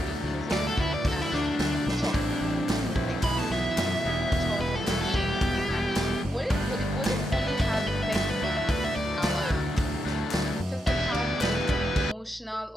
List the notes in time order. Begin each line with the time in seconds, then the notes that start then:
Already playing: D2 D3 E3 F#3 A3 D4 F#4
0.23 D2
0.50 D2 D3 E3 F#3 A3 D4 F#4 D5, snare, open hi-hat
0.67 A4
0.78 D2 E4, kick
0.94 D5
1.05 D2 A4, kick, open hi-hat
1.20 E4, snare
1.32 D2 D3 F#3 A3 D4, snare
1.59 D2, snare, open hi-hat
1.86 B1, snare
2.03 snare
2.13 A1 A2 E3 G3 A3 C4 E4, kick, open hi-hat
2.41 A1
2.68 A1, snare, clap, open hi-hat
2.95 A#1 A2 E3 G3 A3 C4 E4, kick
3.22 B1 B2 E3 F#3 B3 E4 B5, kick, clap, open hi-hat
3.37 A5, snare
3.50 B1 E5, snare
3.77 F#2, snare, clap, open hi-hat
4.04 E1 E3 G3 B3 E4 F#4
4.32 E1, kick, open hi-hat
4.59 E1 B4
4.75 A4
4.86 E1 E3 G3 B3 E4 F#4, snare, clap, open hi-hat
5.01 A4
5.14 E1 G4, kick
5.41 E1, kick, clap, open hi-hat
5.68 E1 E3 G3 B3 E4
5.95 E1, snare, clap, open hi-hat
6.24 F#1
6.50 G1 G2 D3 G3 A3 B3 D4 G4 B4, kick, open hi-hat
6.78 G1
7.04 G1, snare, clap, open hi-hat
7.32 G1 G2 D3 G3 A3 B3 D4 G4 B4 E5, kick
7.47 B4
7.58 G1 E5, kick, clap, open hi-hat
7.74 E5, snare
7.86 G1 B4
8.03 E5
8.13 G1 G2 D3 G3 B3 D4 E5, snare, clap, open hi-hat
8.30 B4
8.40 D2 D3 E3 F#3 A3 D4 F#4 D5 E5
8.57 E5
8.69 D2 B4, kick, open hi-hat
8.84 E5
8.96 D2 D5
9.22 D2 D3 E3 F#3 A3 D4 F#4 D5, snare, clap, open hi-hat
9.50 D2, kick
9.77 D2, kick, clap, open hi-hat
10.05 D2 D3 F#3 A3 D4, snare
10.31 D2, snare, clap, open hi-hat
10.60 F#2
10.87 E1 E3 G3 B3 D4 E4 G4 D5 E5, kick, crash
11.13 D2 E3 G3 B3 D4 E4 G4 D5, crash
11.40 E1 E3 G3 B3 D4 E4 G4 B4 D5, snare, clap, crash
11.68 E1 E3 G3 B3 D4 E4 G4 B4 D5, kick, clap, crash
11.96 D2 E3 G3 B3 D4 E4 G4 D5, kick, crash